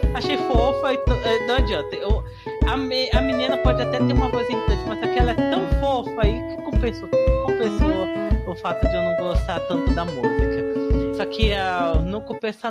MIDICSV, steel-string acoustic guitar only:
0, 0, Header, 1, 2, 480
1, 0, Start_track
1, 0, Key_signature, 3, "major"
1, 0, Tempo, 517688
1, 32, Time_signature, 4, 2, 24, 8
1, 11501, End_track
2, 0, Start_track
2, 0, Title_t, "Steel-string acoustic guitar"
2, 0, Program_c, 0, 25
2, 0, Note_on_c, 0, 71, 101
2, 26, Note_on_c, 0, 52, 70
2, 31, Note_on_c, 0, 68, 46
2, 209, Note_off_c, 0, 71, 0
2, 222, Note_on_c, 0, 66, 99
2, 365, Note_on_c, 0, 64, 53
2, 478, Note_off_c, 0, 52, 0
2, 488, Note_off_c, 0, 64, 0
2, 499, Note_on_c, 0, 64, 67
2, 527, Note_off_c, 0, 66, 0
2, 536, Note_on_c, 0, 73, 82
2, 954, Note_off_c, 0, 64, 0
2, 991, Note_off_c, 0, 73, 0
2, 995, Note_on_c, 0, 71, 93
2, 1009, Note_on_c, 0, 47, 65
2, 1153, Note_off_c, 0, 71, 0
2, 1164, Note_on_c, 0, 71, 93
2, 1289, Note_off_c, 0, 68, 0
2, 1300, Note_on_c, 0, 68, 48
2, 1449, Note_off_c, 0, 47, 0
2, 1468, Note_on_c, 0, 64, 63
2, 1771, Note_off_c, 0, 68, 0
2, 1782, Note_on_c, 0, 68, 49
2, 1918, Note_off_c, 0, 64, 0
2, 1927, Note_off_c, 0, 68, 0
2, 1938, Note_on_c, 0, 50, 76
2, 2283, Note_on_c, 0, 69, 50
2, 2393, Note_off_c, 0, 50, 0
2, 2422, Note_on_c, 0, 62, 67
2, 2432, Note_off_c, 0, 69, 0
2, 2435, Note_on_c, 0, 69, 52
2, 2597, Note_off_c, 0, 71, 0
2, 2875, Note_off_c, 0, 62, 0
2, 2902, Note_on_c, 0, 57, 73
2, 2924, Note_on_c, 0, 76, 115
2, 3079, Note_off_c, 0, 76, 0
2, 3079, Note_on_c, 0, 74, 98
2, 3231, Note_off_c, 0, 74, 0
2, 3231, Note_on_c, 0, 66, 48
2, 3235, Note_on_c, 0, 76, 88
2, 3354, Note_off_c, 0, 57, 0
2, 3377, Note_on_c, 0, 49, 62
2, 3392, Note_off_c, 0, 76, 0
2, 3403, Note_on_c, 0, 75, 97
2, 3553, Note_off_c, 0, 75, 0
2, 3553, Note_on_c, 0, 74, 86
2, 3698, Note_off_c, 0, 49, 0
2, 3702, Note_on_c, 0, 47, 67
2, 3704, Note_off_c, 0, 69, 0
2, 3707, Note_on_c, 0, 71, 96
2, 3711, Note_off_c, 0, 74, 0
2, 3850, Note_off_c, 0, 66, 0
2, 3863, Note_on_c, 0, 45, 81
2, 3865, Note_off_c, 0, 47, 0
2, 3867, Note_off_c, 0, 71, 0
2, 3876, Note_on_c, 0, 69, 98
2, 4012, Note_off_c, 0, 69, 0
2, 4016, Note_on_c, 0, 71, 97
2, 4183, Note_off_c, 0, 71, 0
2, 4191, Note_on_c, 0, 64, 52
2, 4195, Note_on_c, 0, 69, 99
2, 4315, Note_off_c, 0, 45, 0
2, 4335, Note_on_c, 0, 52, 70
2, 4349, Note_off_c, 0, 69, 0
2, 4349, Note_on_c, 0, 66, 91
2, 4507, Note_off_c, 0, 64, 0
2, 4509, Note_off_c, 0, 66, 0
2, 4511, Note_on_c, 0, 64, 82
2, 4670, Note_off_c, 0, 64, 0
2, 4675, Note_on_c, 0, 66, 96
2, 4790, Note_off_c, 0, 52, 0
2, 4832, Note_off_c, 0, 66, 0
2, 4837, Note_on_c, 0, 52, 69
2, 4839, Note_on_c, 0, 64, 100
2, 4984, Note_off_c, 0, 64, 0
2, 4988, Note_on_c, 0, 61, 100
2, 5144, Note_off_c, 0, 52, 0
2, 5145, Note_off_c, 0, 61, 0
2, 5155, Note_on_c, 0, 52, 50
2, 5159, Note_on_c, 0, 61, 91
2, 5288, Note_off_c, 0, 52, 0
2, 5292, Note_on_c, 0, 52, 69
2, 5419, Note_off_c, 0, 61, 0
2, 5620, Note_on_c, 0, 69, 51
2, 5748, Note_off_c, 0, 52, 0
2, 5764, Note_off_c, 0, 69, 0
2, 5772, Note_on_c, 0, 52, 79
2, 5779, Note_on_c, 0, 64, 52
2, 6091, Note_off_c, 0, 64, 0
2, 6102, Note_on_c, 0, 64, 50
2, 6225, Note_off_c, 0, 64, 0
2, 6228, Note_off_c, 0, 52, 0
2, 6237, Note_on_c, 0, 56, 67
2, 6239, Note_on_c, 0, 64, 55
2, 6608, Note_on_c, 0, 72, 104
2, 6701, Note_off_c, 0, 56, 0
2, 6736, Note_on_c, 0, 47, 70
2, 6891, Note_off_c, 0, 64, 0
2, 6917, Note_off_c, 0, 72, 0
2, 6935, Note_on_c, 0, 67, 101
2, 7072, Note_on_c, 0, 56, 53
2, 7103, Note_off_c, 0, 67, 0
2, 7103, Note_on_c, 0, 64, 96
2, 7189, Note_off_c, 0, 47, 0
2, 7225, Note_off_c, 0, 56, 0
2, 7231, Note_off_c, 0, 64, 0
2, 7236, Note_on_c, 0, 56, 71
2, 7242, Note_on_c, 0, 64, 111
2, 7549, Note_off_c, 0, 56, 0
2, 7560, Note_on_c, 0, 56, 54
2, 7693, Note_off_c, 0, 56, 0
2, 7708, Note_off_c, 0, 64, 0
2, 7710, Note_on_c, 0, 57, 70
2, 7712, Note_on_c, 0, 69, 47
2, 8070, Note_on_c, 0, 76, 50
2, 8157, Note_off_c, 0, 57, 0
2, 8189, Note_on_c, 0, 61, 66
2, 8202, Note_off_c, 0, 76, 0
2, 8206, Note_on_c, 0, 76, 110
2, 8510, Note_off_c, 0, 69, 0
2, 8514, Note_on_c, 0, 73, 89
2, 8516, Note_off_c, 0, 76, 0
2, 8636, Note_off_c, 0, 61, 0
2, 8670, Note_off_c, 0, 73, 0
2, 8673, Note_on_c, 0, 52, 66
2, 8691, Note_on_c, 0, 76, 81
2, 8839, Note_off_c, 0, 76, 0
2, 8869, Note_on_c, 0, 73, 100
2, 9008, Note_off_c, 0, 73, 0
2, 9018, Note_on_c, 0, 61, 49
2, 9036, Note_on_c, 0, 71, 82
2, 9119, Note_off_c, 0, 52, 0
2, 9162, Note_off_c, 0, 61, 0
2, 9170, Note_off_c, 0, 71, 0
2, 9170, Note_on_c, 0, 69, 101
2, 9175, Note_on_c, 0, 61, 67
2, 9344, Note_off_c, 0, 69, 0
2, 9344, Note_on_c, 0, 71, 88
2, 9484, Note_off_c, 0, 61, 0
2, 9486, Note_off_c, 0, 71, 0
2, 9489, Note_on_c, 0, 69, 95
2, 9497, Note_on_c, 0, 61, 49
2, 9622, Note_off_c, 0, 61, 0
2, 9644, Note_on_c, 0, 45, 69
2, 9651, Note_on_c, 0, 61, 51
2, 9959, Note_off_c, 0, 61, 0
2, 9970, Note_on_c, 0, 61, 54
2, 10085, Note_off_c, 0, 45, 0
2, 10118, Note_off_c, 0, 61, 0
2, 10135, Note_on_c, 0, 52, 68
2, 10143, Note_on_c, 0, 61, 51
2, 10571, Note_off_c, 0, 52, 0
2, 10605, Note_on_c, 0, 52, 72
2, 10920, Note_off_c, 0, 61, 0
2, 10921, Note_off_c, 0, 69, 0
2, 10931, Note_on_c, 0, 61, 47
2, 11046, Note_off_c, 0, 52, 0
2, 11084, Note_on_c, 0, 52, 65
2, 11428, Note_on_c, 0, 69, 52
2, 11501, Note_off_c, 0, 52, 0
2, 11501, Note_off_c, 0, 61, 0
2, 11501, Note_off_c, 0, 69, 0
2, 11501, End_track
0, 0, End_of_file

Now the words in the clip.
achei fofa e eh, não adianta. Eu, a, me, a menina pode até ter uma voz irritante, mas aquela é tão fofa aí que compensou tudo. Compensou o fato de eu não gostar tanto da música. Só que uh, não compensa